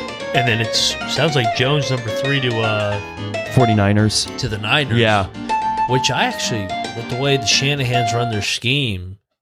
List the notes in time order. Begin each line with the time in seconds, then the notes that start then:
Already playing: D2
0.08 D5
0.19 D#2 D#3 A#3 C#4 G4 A#4 C#5
0.35 F5
0.45 C#2 D#3 A#3 C#4 G4 A#4 D#5
0.64 C#5
0.72 C2 D#3 A#3 C#4 G4 A#4 C5
0.90 D#5
1.00 A#1 D#3 A#3 C#4 G4 A#4 F5
1.16 G5
1.27 D2 D3 A3 C4 F#4 A4 F#5
1.44 F5
1.54 C2 D3 A3 C4 F#4 A4 D5
1.71 C#5
1.81 F2 D3 A3 C4 F#4 A4 C5
1.97 D5
2.08 F#2 D3 A3 C4 F#4 A4 C#5
2.24 D#5
2.35 G2 D3 F3 A#3 D4 G4 D5
2.51 D#5
2.62 F2 D3 F3 A#3 D4 G4 F5
2.80 G5
2.89 E2 E3 B3 D4 G#4 G#5
3.16 G#2 E3 B3 D4 G#4
3.34 E5
3.43 A2 D#3 G3 C4 G4 A4 D#5
3.60 F5
3.70 G2 D#3 G3 C4 G4 A4
3.97 D2 D3 A3 C4 F#4 A4
4.24 F#2 D3 A3 C4 F#4 A4
4.52 G2 D3 F3 A#3 D4 G4
4.79 G1 D3 F3 A#3 D4 G4
5.06 A1 D3 F3 A#3 D4 G4
5.33 A#1 D3 F3 A#3 D4 G4
5.49 A5
5.60 C2 C3 G3 A#3 D#4 G4 G5
5.77 A5
5.87 D2 C3 G3 A#3 D#4 G4
6.14 D#2 C3 G3 A#3 D#4 G4
6.31 D#5
6.41 F2 C3 G3 A#3 D#4 G4
6.68 G2 D3 F3 A#3 D4 G4 F5
6.84 G5
6.95 F#2 D3 F3 A#3 D4 G4
7.11 F5
7.23 F2 D3 F3 A#3 D4 G4
7.49 D#2 D3 F3 A#3 D4 G4 D5
7.77 D2 D3 F3 A#3 D4 G4
7.92 F5, muted upright bass stroke
8.04 A#1 D3 F3 A#3 D4 G4
8.31 G1 D3 F3 A#3 D4 G4 G5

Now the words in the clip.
and then it's sounds like Jones number three to uh 49ers. to the Niners. Yeah. which I actually, with the way the Shanahan's run their scheme,